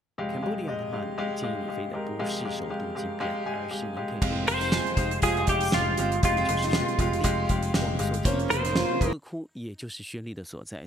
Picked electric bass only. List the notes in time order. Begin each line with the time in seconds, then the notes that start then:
4.22 F1
4.47 F1
4.97 F1
5.23 F1
5.48 F1
5.73 F1
5.98 G1
6.23 F1
6.49 F1
6.99 F1
7.25 F1
7.50 F1
7.75 F1
8.00 G1
8.25 F1
8.50 F1
9.01 F1